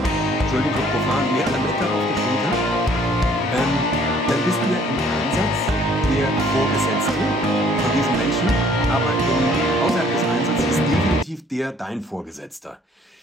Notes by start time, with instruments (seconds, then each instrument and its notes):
0.04 picked electric bass G#1, distorted electric guitar G#2 D#3 G#3, clean electric guitar G#3 C4 D#4, lead electric guitar D#4 D#5, kick, crash
0.40 picked electric bass G#1, clean electric guitar G#3 C4, kick, crash
0.75 picked electric bass G#1, distorted electric guitar G#2 D#3 G#3, clean electric guitar G#3 C4, lead electric guitar F4 F5, crash
1.10 distorted electric guitar G#2 D#3 G#3, clean electric guitar G#3 C4, crash
1.46 picked electric bass G#1, distorted electric guitar G#2 D#3 G#3, clean electric guitar G#3 C4 D#4, lead electric guitar G4 G5, snare, crash
1.80 picked electric bass G#2, clean electric guitar G#3 C4, lead electric guitar G#4 G#5, crash
2.16 distorted electric guitar G#2 D#3 G#3, picked electric bass G#2, clean electric guitar G#3 C4, crash
2.51 picked electric bass A#1, clean electric guitar A#2 D3 F3, distorted electric guitar A#2 F3 A#3, lead electric guitar F4 F5, snare, crash
2.87 picked electric bass A#1, clean electric guitar A#2 D3 F3, distorted electric guitar A#2 F3 A#3, lead electric guitar F4 F5, kick, crash
3.22 clean electric guitar D3, kick, crash
3.41 lead electric guitar D#5
3.57 picked electric bass A#1, clean electric guitar A#2 D3, distorted electric guitar A#2 F3 A#3, lead electric guitar D4 D5, crash
3.92 picked electric bass D#2, clean electric guitar A#2 D3, distorted electric guitar A#2 F3 A#3, crash
4.28 clean electric guitar A#2 D3, picked electric bass A#2, distorted electric guitar A#2 F3 A#3, snare, crash
4.62 clean electric guitar A#2 D3 F3, crash
4.97 picked electric bass D#2, clean electric guitar A#2 D3, distorted electric guitar A#2 F3 A#3, crash
5.33 picked electric bass G#1, clean electric guitar A#2 D3, distorted electric guitar A#2 F3 A#3, snare, crash
5.68 picked electric bass G#1, distorted electric guitar G#2 D#3 G#3, clean electric guitar G#3 C4 D#4, overdriven electric guitar C4 D#4, lead electric guitar D#4 D#5, kick, crash
6.03 picked electric bass G#1, clean electric guitar G#3 C4, kick, crash
6.37 picked electric bass G#1, distorted electric guitar G#2 D#3 G#3, clean electric guitar G#3 C4, overdriven electric guitar C4 D#4, lead electric guitar F4 F5, crash
6.72 distorted electric guitar G#2 D#3 G#3, clean electric guitar G#3 C4, overdriven electric guitar C4 D#4, crash
7.07 picked electric bass G#1, distorted electric guitar G#2 D#3 G#3, clean electric guitar G#3 C4 D#4, overdriven electric guitar C4 D#4, lead electric guitar G4 G5, snare, crash
7.43 picked electric bass G#2, clean electric guitar G#3 C4, lead electric guitar G#4 G#5, crash
7.79 picked electric bass A1, distorted electric guitar G#2 D#3 G#3, clean electric guitar G#3 C4, overdriven electric guitar C4 D#4, crash
8.13 picked electric bass A#1, clean electric guitar A#2 D3 F3, distorted electric guitar A#2 F3 A#3, overdriven electric guitar D3 D4, snare, crash
8.47 picked electric bass A#1, clean electric guitar A#2 D3 F3, distorted electric guitar A#2 F3 A#3, overdriven electric guitar D3 D4, lead electric guitar A#4 A#5, kick, crash
8.84 clean electric guitar A#2 D3, kick, crash
9.00 lead electric guitar F4 F5
9.19 picked electric bass A#1, distorted electric guitar A#2 F3 A#3, clean electric guitar A#2 D3, overdriven electric guitar D3 D4, crash
9.52 picked electric bass D#2, distorted electric guitar A#2 F3 A#3, clean electric guitar A#2 D3, overdriven electric guitar D3 D4, lead electric guitar F4 F5, crash
9.88 clean electric guitar A#2 D3, distorted electric guitar A#2 F3 A#3, picked electric bass A#2, overdriven electric guitar D3 D4, snare, crash
10.02 lead electric guitar D#5
10.22 clean electric guitar A#2 D3 F3, crash
10.58 picked electric bass D#2, clean electric guitar A#2 D3, distorted electric guitar A#2 F3 A#3, overdriven electric guitar D3 D4, snare
10.76 high tom
10.93 picked electric bass D#2, clean electric guitar A#2 D3, distorted electric guitar A#2 F3 A#3, overdriven electric guitar D3 D4, mid tom
11.11 floor tom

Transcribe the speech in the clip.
Entschuldigung, so profan, mehr Lametta auf der Schulter. Ähm, dann bist du ja im Einsatz der Vorgesetzte von diesem Menschen, aber im, außerhalb des Einsatzes ist definitiv der dein Vorgesetzter.